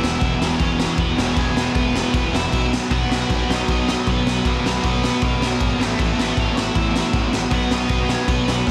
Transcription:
Already playing: distorted electric guitar E2 B2 E3, overdriven electric guitar E4 E5
0.02 picked electric bass E1, snare
0.21 picked electric bass E1, kick, crash
0.41 picked electric bass E1, overdriven electric guitar C#4 C#5, snare
0.60 picked electric bass E1, kick, crash
0.80 snare
0.97 picked electric bass E1, overdriven electric guitar B3 B4, kick, crash
1.16 picked electric bass E1, distorted electric guitar E2 B2 E3, overdriven electric guitar A#3 A#4, snare
1.28 overdriven electric guitar F#4
1.36 picked electric bass E1, overdriven electric guitar G#3 G#4, kick, crash
1.54 picked electric bass E1, snare
1.74 picked electric bass E1, overdriven electric guitar B3 B4, kick, crash
1.96 snare
2.13 picked electric bass E1, overdriven electric guitar B3 B4, kick, crash
2.32 picked electric bass E1, overdriven electric guitar E4 E5, snare
2.52 picked electric bass B1, kick, crash
2.73 snare
2.91 picked electric bass B1, distorted electric guitar B2 F#3 B3, overdriven electric guitar F#4, kick, crash
2.95 overdriven electric guitar F#5
3.09 picked electric bass B1, snare
3.30 picked electric bass B1, kick, crash
3.49 picked electric bass B1, overdriven electric guitar D#4 D#5, snare
3.68 picked electric bass B1, kick, crash
3.88 snare
4.07 picked electric bass B1, overdriven electric guitar B3 B4, kick, crash
4.25 picked electric bass B1, snare
4.44 picked electric bass B1, distorted electric guitar B2 F#3 B3, overdriven electric guitar A#3 A#4, kick, crash
4.64 picked electric bass B1, overdriven electric guitar A#3, snare
4.69 overdriven electric guitar A#4
4.84 picked electric bass B1, overdriven electric guitar B3 B4, kick, crash
5.04 snare
5.22 picked electric bass B1, overdriven electric guitar A#3 A#4, kick, crash
5.40 picked electric bass B1, overdriven electric guitar A#3, snare
5.46 overdriven electric guitar A#4
5.60 picked electric bass G#1, kick, crash
5.79 picked electric bass A1, distorted electric guitar A2 E3 A3, snare
5.99 picked electric bass A1, overdriven electric guitar A3 A4, kick, crash
6.18 picked electric bass A1, overdriven electric guitar B3, snare
6.22 overdriven electric guitar B4
6.37 picked electric bass A1, overdriven electric guitar C#4 C#5, kick, crash
6.56 picked electric bass A1, overdriven electric guitar E4 E5, snare
6.75 picked electric bass A1, overdriven electric guitar E4 E5, kick, crash
6.95 overdriven electric guitar E4 E5, snare
7.13 picked electric bass A1, kick, crash
7.32 picked electric bass A1, snare
7.51 picked electric bass B1, distorted electric guitar B2 F#3 B3, overdriven electric guitar F#4 F#5, kick, crash
7.71 picked electric bass B1, overdriven electric guitar D#4 D#5, snare
7.89 picked electric bass B1, kick, crash
8.09 overdriven electric guitar C#4 C#5, snare
8.27 picked electric bass B1, overdriven electric guitar B3 B4, kick, crash
8.48 picked electric bass B1, overdriven electric guitar B3 B4, snare
8.67 picked electric bass D#2, kick, snare

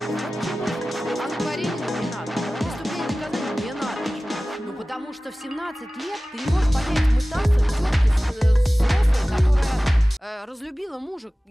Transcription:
Already playing: string section B2 G#3 D#4, ambient pad G#4 D#5 G#5, riser
0.09 wobble bass G#1, synth stab B3 D#4 G#4
0.19 closed hi-hat
0.33 closed hi-hat
0.43 wobble bass B1, snare, open hi-hat
0.57 wobble bass G#1
0.67 marimba B4, snare, closed hi-hat
0.81 marimba B4, cross-stick, closed hi-hat
0.91 wobble bass A1, open hi-hat
1.06 synth stab B3 D#4 G#4, marimba B4
1.16 wobble bass B1, closed hi-hat
1.30 closed hi-hat
1.40 synth stab B3 D#4 G#4, snare, open hi-hat
1.54 marimba F#4, closed hi-hat
1.64 wobble bass G#1, snare, closed hi-hat
1.78 wobble bass G#1, closed hi-hat
1.88 synth stab B3 D#4 G#4, cross-stick, open hi-hat
2.02 snare
2.12 closed hi-hat
2.26 wobble bass G#1, closed hi-hat
2.37 synth stab B3 D#4 G#4, snare, open hi-hat
2.51 wobble bass G#1
2.61 wobble bass G#1, string section C#4, kick, snare, closed hi-hat
2.75 closed hi-hat
2.85 wobble bass A1, snare, open hi-hat
2.99 synth stab B3 D#4 G#4, marimba D#4
3.09 wobble bass G#1, marimba D#4, kick, snare, closed hi-hat
3.23 closed hi-hat
3.33 wobble bass G#1, synth stab B3 D#4 G#4, snare, open hi-hat
3.48 marimba G#4, closed hi-hat
3.58 wobble bass G#1, kick, snare, closed hi-hat
3.72 wobble bass G#1, closed hi-hat
3.82 snare, open hi-hat
3.96 wobble bass G#1, synth stab B3 D#4 G#4, marimba D#4
4.06 marimba D#4, kick, snare, closed hi-hat
4.20 closed hi-hat
4.30 wobble bass B1, synth stab B3 D#4 G#4, snare, open hi-hat
4.44 wobble bass G#1, marimba G#4
4.93 marimba D#4
5.41 marimba D#4
5.51 marimba D#4
5.65 marimba D#4
5.75 marimba D#4
5.89 marimba D#4
6.00 marimba D#4, snare
6.14 marimba D#4, snare
6.24 marimba D#4
6.38 marimba D#4, snare
6.48 wobble bass G#1, kick, closed hi-hat, crash, tambourine, impact
6.62 cross-stick, closed hi-hat, tambourine
6.72 wobble bass G#1, open hi-hat, tambourine
6.86 marimba D#4, tambourine
6.96 marimba D#4, kick, clap, closed hi-hat, tambourine
7.10 closed hi-hat, tambourine
7.20 open hi-hat, tambourine
7.35 wobble bass G#1, marimba G#4, closed hi-hat, tambourine
7.44 marimba G#4, kick, closed hi-hat, tambourine
7.59 wobble bass B1, closed hi-hat, tambourine
7.69 wobble bass G#1, cross-stick, open hi-hat, tambourine
7.83 tambourine
7.93 kick, clap, closed hi-hat, tambourine
8.06 wobble bass B1, closed hi-hat, tambourine
8.17 open hi-hat, tambourine
8.32 tambourine
8.41 marimba B4, kick, closed hi-hat, tambourine
8.56 marimba B4, cross-stick, closed hi-hat, tambourine
8.66 kick, open hi-hat, tambourine
8.80 wobble bass A1, marimba B4, tambourine
8.90 kick, clap, closed hi-hat, tambourine
9.04 wobble bass G#1, closed hi-hat, tambourine
9.14 open hi-hat, tambourine
9.28 wobble bass B1, marimba F#4, closed hi-hat, tambourine
9.38 kick, closed hi-hat, tambourine
9.52 wobble bass B1, closed hi-hat, tambourine
9.62 wobble bass G#1, cross-stick, open hi-hat, tambourine
9.77 tambourine
9.87 kick, clap, closed hi-hat, tambourine
10.01 closed hi-hat, tambourine
10.11 open hi-hat, tambourine

